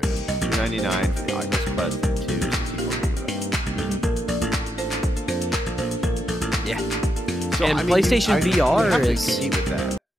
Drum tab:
CC |x---------------|----------------|----------------|----------------|
HH |-xox-xox-xox-xox|-xox-xox-xox-xox|-xox-xox-xox-xox|-xox-xox-xox-xox|
SH |xxxxxxxxxxxxxxxx|xxxxxxxxxxxxxxxx|xxxxxxxxxxxxxxxx|xxxxxxxxxxxxxxxx|
CP |----x--x----x---|----x--x----x---|----x--x----x---|----x--x----x---|
BD |o---o---o---o---|o---o---o---o---|o---o---o---o---|o---o---o---o---|

CC |----------------|
HH |-xox-xox-xox-xox|
SH |xxxxxxxxxxxxxxxx|
CP |----x--x----x---|
BD |o---o---o---o---|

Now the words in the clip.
Yeah, two ninety nine for the Oculus Quest 2, 64 gigabyte. hmm So And I mean, you- PlayStation I- you VR have to is- compete with that.